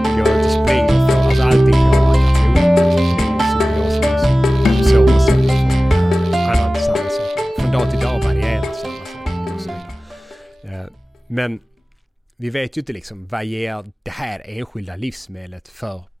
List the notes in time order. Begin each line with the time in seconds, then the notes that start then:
Already playing: D2
0.05 A4, cowbell, short guiro, maracas
0.25 A3, cowbell, long guiro, maracas
0.67 D4, cowbell, short guiro, claves, maracas
0.88 C2 E4, short guiro, maracas
1.09 cowbell, long guiro, maracas
1.30 G4, claves
1.50 C2, cowbell, short guiro, maracas
1.72 E4, short guiro, maracas
1.93 cowbell, long guiro, claves, maracas
2.14 C4, maracas
2.34 cowbell, short guiro, maracas
2.55 F2 D4, cowbell, short guiro, claves, maracas
2.77 cowbell, long guiro, maracas
2.97 C4
3.18 D2, cowbell, short guiro, claves, maracas
3.39 A4, cowbell, short guiro, maracas
3.60 A3, cowbell, long guiro, maracas
4.02 D4, cowbell, short guiro, claves, maracas
4.22 C2 E4, short guiro, maracas
4.44 cowbell, long guiro, maracas
4.65 G4, high bongo, claves
4.85 C2, cowbell, short guiro, maracas
5.07 E4, low bongo, short guiro, maracas
5.28 C2, cowbell, long guiro, claves, maracas
5.49 C4, maracas
5.70 cowbell, short guiro, maracas
5.91 F2 A4, cowbell, short guiro, claves, maracas
6.12 cowbell, long guiro, maracas
6.33 F4, maracas
6.53 D2, cowbell, short guiro, claves, maracas
6.74 D5, cowbell, short guiro, maracas
6.95 D4, cowbell, long guiro, maracas
7.37 A4, cowbell, short guiro, claves, maracas
7.58 C2 E4, short guiro, maracas
7.79 cowbell, long guiro, maracas
8.01 G4, claves, maracas
8.22 C2, cowbell, short guiro, maracas
8.42 E4, short guiro, maracas
8.63 cowbell, long guiro, claves, maracas
8.85 C4
9.05 cowbell, short guiro, maracas
9.26 F2 A4, cowbell, short guiro, claves, maracas
9.47 cowbell, long guiro, maracas
9.68 F4
9.89 D2, cowbell, short guiro, claves, maracas
10.10 D5, cowbell, short guiro, maracas
10.31 D4, cowbell, long guiro, maracas
10.53 maracas
10.73 A4, cowbell, short guiro, claves, maracas
10.94 C2 E4, short guiro, maracas
11.15 cowbell, long guiro, maracas
11.35 G4, claves
11.56 C2, cowbell, high bongo, short guiro, maracas
11.77 E4, low bongo, short guiro, maracas